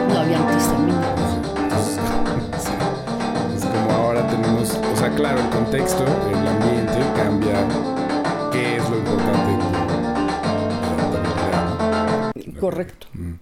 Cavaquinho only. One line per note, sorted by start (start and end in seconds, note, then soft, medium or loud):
0.00 0.20 G4 medium
0.00 0.20 B4 medium
0.00 0.20 D5 medium
0.21 0.33 G4 medium
0.21 0.33 B4 medium
0.21 0.34 D5 medium
0.33 0.47 F4 soft
0.33 0.47 G4 soft
0.33 0.46 B4 medium
0.33 0.45 D5 medium
0.47 0.61 G4 medium
0.47 0.61 B4 medium
0.47 0.60 D5 medium
9.33 9.59 F4 medium
9.33 9.59 A#4 medium
9.33 9.59 D5 medium
9.33 9.60 G5 medium
9.60 9.72 F4 soft
9.60 9.72 A#4 soft
9.60 9.72 D5 medium
9.60 9.73 G5 medium
9.73 9.83 F4 medium
9.73 9.83 A#4 medium
9.73 9.83 D5 medium
9.73 9.83 G5 medium
10.02 10.14 A#4 soft
10.02 10.15 D5 soft
10.02 10.15 G5 medium
10.15 10.28 F4 medium
10.15 10.28 A#4 medium
10.15 10.28 D5 medium
10.15 10.27 G5 medium
10.28 10.42 A#4 soft
10.28 10.42 D5 soft
10.28 10.41 G5 soft
10.43 10.68 D#4 medium
10.43 10.69 A#4 medium
10.43 10.69 C5 medium
10.43 10.70 D#5 medium
10.70 11.10 D#4 medium
10.70 11.10 A#4 medium
10.70 11.10 C5 medium
10.70 11.10 D#5 medium
11.11 11.23 A#4 soft
11.11 11.23 C5 soft
11.11 11.23 D#5 medium
11.23 11.37 D#4 medium
11.23 11.36 A#4 medium
11.23 11.36 C5 medium
11.23 11.35 D#5 medium
11.36 11.50 A#4 soft
11.36 11.50 C5 soft
11.36 11.50 D#5 soft
11.52 11.77 D#4 medium
11.52 11.78 A4 medium
11.52 11.78 C5 medium
11.52 11.79 F5 medium
11.78 11.90 D#4 soft
11.78 11.91 A4 medium
11.78 11.91 C5 medium
11.78 11.91 F5 medium
11.91 12.01 D#4 medium
11.91 12.01 A4 medium
11.91 12.01 C5 medium
11.91 12.02 F5 medium
12.21 12.32 A4 soft
12.21 12.32 C5 soft
12.21 12.32 F5 medium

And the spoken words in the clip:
No había antihistamínicos. Ajá. Entonces, sí. Es como ahora tenemos, o sea, claro, el contexto, el ambiente cambia qué es lo importante en tu adaptabilidad, ¿no? Correcto, Mm.